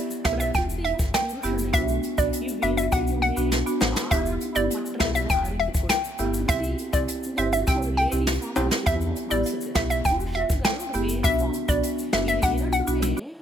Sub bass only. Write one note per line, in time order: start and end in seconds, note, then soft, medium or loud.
0.25 0.51 B1 loud
0.55 0.94 E1 medium
0.99 1.12 G1 medium
1.44 1.75 F#1 medium
1.73 1.99 B1 loud
2.18 2.31 B1 medium
2.63 2.89 F#1 loud
2.92 3.31 B1 loud
3.37 3.63 B1 loud
3.81 3.94 A1 medium
4.11 4.37 E1 loud
4.56 4.69 G1 medium
5.00 5.26 B1 loud
5.30 5.69 E1 medium
5.74 5.87 G1 medium
6.19 6.45 G1 medium
6.49 6.75 C2 loud
6.93 7.06 C2 medium
7.38 7.64 G1 loud
7.67 8.06 C2 loud
8.12 8.38 C2 loud
8.57 8.70 B1 loud
8.86 9.12 E2 loud
9.31 9.44 A1 loud
9.75 10.01 B1 loud
10.05 10.44 E1 medium
10.50 10.63 G1 loud
10.94 11.25 F#1 medium
11.24 11.50 B1 loud
11.68 11.82 B1 loud
12.13 12.39 F#1 loud
12.43 12.82 B1 loud
12.87 13.13 B1 loud